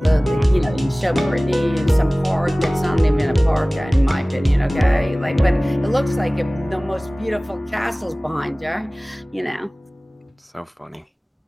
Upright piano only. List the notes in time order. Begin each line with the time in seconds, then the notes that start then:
Already playing: C#3 B3 E4 C#5
1.12 C#3 B3 F4
1.18 D5
1.86 F#3 E4 G#4
1.90 A#4 D#5
2.59 F#3 E4 G#4
2.63 A#4 F#5
4.70 C#3
4.77 B3
4.85 F4
4.92 D5
5.27 C#3
5.35 B3
5.42 F4
5.50 D4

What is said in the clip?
The, the you Mhm. know you show Britney in some park that's not even a park, in my opinion. Okay, like, but it looks like the most beautiful castles behind her. You know, So funny.